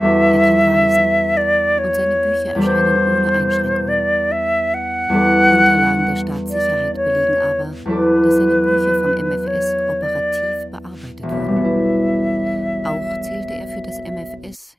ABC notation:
X:1
M:3/4
L:1/8
Q:1/4=66
K:Edor
V:1 name="Flute"
e3 d c2 | =c3 d e f- | f3 d c z | B3 c d z |
e6 |]
V:2 name="Harp"
[E,,G,EFGAde]6 | [E,,G,EAd]6 | [E,,G,EAd]6 | [E,,F,EAd]6- |
[E,,F,EAd]6 |]
V:3 name="Harp" clef=bass
z6 | z6 | z6 | z6 |
[E,,,B,,,E,G,B,E]6 |]